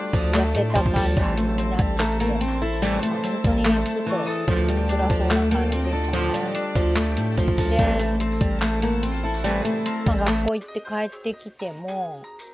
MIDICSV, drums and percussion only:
0, 0, Header, 1, 2, 480
1, 0, Start_track
1, 0, Key_signature, -1, "minor"
1, 0, Tempo, 413793
1, 1355, Time_signature, 4, 2, 24, 8
1, 12164, End_track
2, 0, Start_track
2, 0, Title_t, "Drums"
2, 155, Note_on_c, 9, 42, 77
2, 156, Note_on_c, 9, 36, 95
2, 271, Note_off_c, 9, 42, 0
2, 272, Note_off_c, 9, 36, 0
2, 396, Note_on_c, 9, 39, 118
2, 512, Note_off_c, 9, 39, 0
2, 635, Note_on_c, 9, 42, 82
2, 751, Note_off_c, 9, 42, 0
2, 875, Note_on_c, 9, 42, 77
2, 877, Note_on_c, 9, 36, 93
2, 991, Note_off_c, 9, 42, 0
2, 993, Note_off_c, 9, 36, 0
2, 995, Note_on_c, 9, 36, 105
2, 1111, Note_off_c, 9, 36, 0
2, 1115, Note_on_c, 9, 36, 103
2, 1116, Note_on_c, 9, 46, 78
2, 1231, Note_off_c, 9, 36, 0
2, 1232, Note_off_c, 9, 46, 0
2, 1355, Note_on_c, 9, 42, 79
2, 1356, Note_on_c, 9, 36, 123
2, 1471, Note_off_c, 9, 42, 0
2, 1472, Note_off_c, 9, 36, 0
2, 1595, Note_on_c, 9, 42, 78
2, 1711, Note_off_c, 9, 42, 0
2, 1835, Note_on_c, 9, 42, 78
2, 1951, Note_off_c, 9, 42, 0
2, 2075, Note_on_c, 9, 42, 75
2, 2076, Note_on_c, 9, 36, 100
2, 2191, Note_off_c, 9, 42, 0
2, 2192, Note_off_c, 9, 36, 0
2, 2315, Note_on_c, 9, 42, 80
2, 2316, Note_on_c, 9, 39, 117
2, 2431, Note_off_c, 9, 42, 0
2, 2432, Note_off_c, 9, 39, 0
2, 2555, Note_on_c, 9, 42, 83
2, 2671, Note_off_c, 9, 42, 0
2, 2795, Note_on_c, 9, 42, 75
2, 2911, Note_off_c, 9, 42, 0
2, 3275, Note_on_c, 9, 42, 81
2, 3391, Note_off_c, 9, 42, 0
2, 3515, Note_on_c, 9, 42, 75
2, 3631, Note_off_c, 9, 42, 0
2, 3755, Note_on_c, 9, 42, 76
2, 3871, Note_off_c, 9, 42, 0
2, 3995, Note_on_c, 9, 36, 95
2, 3995, Note_on_c, 9, 42, 75
2, 4111, Note_off_c, 9, 36, 0
2, 4111, Note_off_c, 9, 42, 0
2, 4236, Note_on_c, 9, 39, 118
2, 4352, Note_off_c, 9, 39, 0
2, 4475, Note_on_c, 9, 42, 82
2, 4591, Note_off_c, 9, 42, 0
2, 5195, Note_on_c, 9, 36, 125
2, 5195, Note_on_c, 9, 42, 83
2, 5311, Note_off_c, 9, 36, 0
2, 5311, Note_off_c, 9, 42, 0
2, 5435, Note_on_c, 9, 42, 78
2, 5551, Note_off_c, 9, 42, 0
2, 5676, Note_on_c, 9, 42, 77
2, 5792, Note_off_c, 9, 42, 0
2, 5915, Note_on_c, 9, 36, 98
2, 5915, Note_on_c, 9, 42, 75
2, 6031, Note_off_c, 9, 36, 0
2, 6031, Note_off_c, 9, 42, 0
2, 6155, Note_on_c, 9, 42, 79
2, 6156, Note_on_c, 9, 39, 117
2, 6271, Note_off_c, 9, 42, 0
2, 6272, Note_off_c, 9, 39, 0
2, 6396, Note_on_c, 9, 42, 82
2, 6512, Note_off_c, 9, 42, 0
2, 6636, Note_on_c, 9, 42, 76
2, 6752, Note_off_c, 9, 42, 0
2, 7116, Note_on_c, 9, 42, 82
2, 7232, Note_off_c, 9, 42, 0
2, 7356, Note_on_c, 9, 42, 80
2, 7472, Note_off_c, 9, 42, 0
2, 7595, Note_on_c, 9, 42, 76
2, 7711, Note_off_c, 9, 42, 0
2, 7835, Note_on_c, 9, 42, 74
2, 7836, Note_on_c, 9, 36, 96
2, 7951, Note_off_c, 9, 42, 0
2, 7952, Note_off_c, 9, 36, 0
2, 8076, Note_on_c, 9, 39, 115
2, 8192, Note_off_c, 9, 39, 0
2, 8316, Note_on_c, 9, 42, 83
2, 8432, Note_off_c, 9, 42, 0
2, 8555, Note_on_c, 9, 42, 74
2, 8557, Note_on_c, 9, 36, 91
2, 8671, Note_off_c, 9, 42, 0
2, 8673, Note_off_c, 9, 36, 0
2, 8675, Note_on_c, 9, 36, 99
2, 8791, Note_off_c, 9, 36, 0
2, 8794, Note_on_c, 9, 46, 84
2, 8795, Note_on_c, 9, 36, 97
2, 8910, Note_off_c, 9, 46, 0
2, 8911, Note_off_c, 9, 36, 0
2, 9035, Note_on_c, 9, 36, 120
2, 9035, Note_on_c, 9, 42, 85
2, 9151, Note_off_c, 9, 36, 0
2, 9151, Note_off_c, 9, 42, 0
2, 9274, Note_on_c, 9, 42, 78
2, 9390, Note_off_c, 9, 42, 0
2, 9514, Note_on_c, 9, 42, 74
2, 9630, Note_off_c, 9, 42, 0
2, 9754, Note_on_c, 9, 42, 75
2, 9755, Note_on_c, 9, 36, 95
2, 9870, Note_off_c, 9, 42, 0
2, 9871, Note_off_c, 9, 36, 0
2, 9995, Note_on_c, 9, 42, 77
2, 9996, Note_on_c, 9, 39, 120
2, 10111, Note_off_c, 9, 42, 0
2, 10112, Note_off_c, 9, 39, 0
2, 10235, Note_on_c, 9, 42, 82
2, 10351, Note_off_c, 9, 42, 0
2, 10475, Note_on_c, 9, 42, 74
2, 10591, Note_off_c, 9, 42, 0
2, 10955, Note_on_c, 9, 42, 82
2, 11071, Note_off_c, 9, 42, 0
2, 11195, Note_on_c, 9, 42, 77
2, 11311, Note_off_c, 9, 42, 0
2, 11436, Note_on_c, 9, 42, 79
2, 11552, Note_off_c, 9, 42, 0
2, 11676, Note_on_c, 9, 36, 98
2, 11676, Note_on_c, 9, 42, 76
2, 11792, Note_off_c, 9, 36, 0
2, 11792, Note_off_c, 9, 42, 0
2, 11916, Note_on_c, 9, 39, 117
2, 12032, Note_off_c, 9, 39, 0
2, 12164, End_track
0, 0, End_of_file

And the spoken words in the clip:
痩せた感じになってきてあ本当にちょっと辛そうな感じでしたね。で、まあ、学校行って帰ってきても、